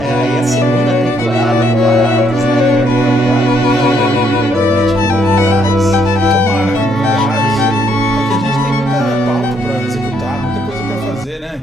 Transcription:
<<
  \new Staff \with { instrumentName = "Violin" } { \time 4/4 \key b \minor \tempo 4 = 107 b'8. e''16 d''8 cis''16 d''16 fis''16 e''16 d''16 e''16 cis''8 e''16 cis''16 | d''8 cis''8 b'2. | d''8. a''16 g''16 a''16 fis''16 g''16 b''8 g''16 a''16 g''8 fis''8 | e''8 g''16 b''16 a''8 g''16 a''16 cis'''8. b''16 a''16 b''16 cis'''16 g''16 |
d''8. g''16 fis''8. fis''16 a''8 g''8 fis''8 e''16 fis''16 | }
  \new Staff \with { instrumentName = "Violin" } { \time 4/4 \key b \minor fis'4 fis'4 fis'4 fis'4 | fis'4 fis'2. | b'4 b'4 b'4 b'4 | a'4 a'4 a'4 a'4 |
fis'4 fis'4 e'4 g'4 | }
  \new Staff \with { instrumentName = "Viola" } { \time 4/4 \key b \minor d'4 d'4 e'4 e'4 | d'4 d'2. | e'4 e'4 e'4 e'8 d'8 | cis'4 cis'4 cis'4 cis'4 |
b4 b4 b4 cis'4 | }
  \new Staff \with { instrumentName = "Cello" } { \clef bass \time 4/4 \key b \minor b,2 ais,2 | b,2. a,4 | g,1 | a,2. cis4 |
b,4 a,4 g,4 a,4 | }
>>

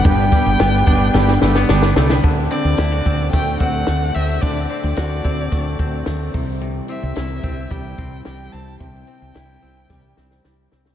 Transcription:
<<
  \new Staff \with { instrumentName = "Violin" } { \time 4/4 \key d \mixolydian \tempo 4 = 110 g''2. r4 | r8 d''4. g''8 fis''4 e''8 | d''8 d''2. r8 | r8 e''4. g''4 g''8 a''8 |
g''2.~ g''8 r8 | }
  \new Staff \with { instrumentName = "Transistor combo organ" } { \time 4/4 \key d \mixolydian <b d' g' b'>8 <b d' g' b'>8 <b d' g' a'>8 <b d' g' d''>8 <b d' g' b'>8 <b d' g' b'>8 <b d' g' d''>8 <b d' g' a'>8 | r1 | r1 | r1 |
r1 | }
  \new Staff \with { instrumentName = "Clean electric guitar" } { \time 4/4 \key d \mixolydian <g, d g b d'>8 g8 b8 d'8 d8 a16 b16 d'8 a16 b16 | d8 c'8 e'16 fis'16 c'8 a8 c'8 a8 c'8 | d8 c'8 fis'8 c'8 a8 c'8 a8 c8 | c8 c'8 e'8 c'8 g8 c'8 g8 c'8 |
c8 c'8 e'8 c'8 g8 c'8 g8 c'8 | }
  \new Staff \with { instrumentName = "Steel-string acoustic guitar" } { \time 4/4 \key d \mixolydian <g, d g b d'>8 <g b d'>8 <d g b d'>8 <g b d'>4 <g b d'>8 <d g b d'>4 | <d a c' fis'>8 <a c' fis'>8 <d a c' fis'>8 <a c' fis'>8 <d a c' fis'>4 <d a c' fis'>4 | <d a c' fis'>4 <d a c' fis'>8 <a c' fis'>8 <d a c' fis'>4 <d a c' fis'>8 <c e g c' e'>8~ | <c e g c' e'>8 <g c' e'>8 <e g c' e'>8 <g c' e'>8 <c e g c' e'>4 <e g c' e'>4 |
<c e g c' e'>8 <g e'>8 <e g e'>8 <g c' e'>8 <c e g c' e'>4 <e g c' e'>4 | }
  \new Staff \with { instrumentName = "Fretless electric bass" } { \clef bass \time 4/4 \key d \mixolydian g,,8 r16 g,,16 g,,8 g,,8 g,,8 g,,8 g,,8 c,8 | d,8 r16 d,16 d,8 d,8 d,8 d,8 d,8 d,8 | d,8 r16 d,16 d,8 d,8 d,8 d,8 d,8 c,8~ | c,8 r16 c,16 c,8 c,8 c,8 c,8 c,8 c,8 |
c,8 r16 c,16 c,8 c,8 c,8 c,8 c,8 c,8 | }
  \new DrumStaff \with { instrumentName = "Drums" } \drummode { \time 4/4 <hho hhp bd>8 <hho hhp bd>8 <hho hhp sn>8 <hho hhp bd>8 sn16 sn16 sn16 sn16 sn16 sn16 sn16 sn16 | <hh bd>8 hh8 <hh sn>8 <hh bd>8 <hh bd>8 <hh bd>8 <hh sn>8 hho8 | <hh bd>8 hh8 <hh sn>8 <hh bd>8 <hh bd>8 <hh bd>8 <hh sn>8 <hho bd>8 | hh8 hh8 <hh sn>8 <hh bd>8 <hh bd>8 <hh bd>8 <hh sn>8 hh8 |
<hh bd>8 hh8 <hh sn>8 hh8 <bd sn>8 sn16 sn16 sn8 sn16 sn16 | }
>>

